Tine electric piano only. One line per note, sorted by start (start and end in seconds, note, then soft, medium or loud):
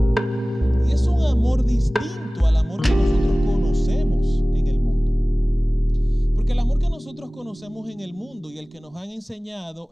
0.00 2.79 A#2 medium
0.00 2.80 G#3 medium
0.00 2.84 C4 medium
0.00 2.81 G4 medium
0.00 2.82 A#4 medium
2.79 6.84 D#3 medium
2.79 6.87 A#3 medium
2.85 6.90 D4 medium
2.85 6.93 F4 medium
2.91 6.96 G4 medium